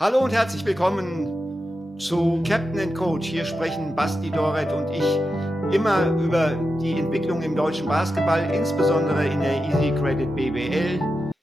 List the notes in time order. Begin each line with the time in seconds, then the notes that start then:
0.20 G2
0.53 D3
0.86 B3
1.18 D4
2.12 E2
2.43 B2
2.74 E3
3.05 G3
3.36 D5
3.52 E5
3.68 G5
4.01 G2
4.33 D3 E5
4.58 E5
4.66 B3 D5
4.99 D3 D4 G4 B4
5.33 G2
5.63 D3 A4
5.95 E2 F#4 G4 B4
6.28 B2
6.60 E3
6.92 G3
7.24 B3
7.55 G3
7.87 G2
8.17 D3 E5
8.48 B3 D5
8.78 D3 D4 G4 B4
9.11 G2
9.40 D3 E5
9.71 D2 F#4 A4 D5
10.05 A2
10.36 D3
10.67 F#3
11.01 A3 A5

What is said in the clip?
Hallo und herzlich willkommen zu Captain and Coach. Hier sprechen Basti Doret und ich immer über die Entwicklung im deutschen Basketball, insbesondere in der Easy Credit BBL.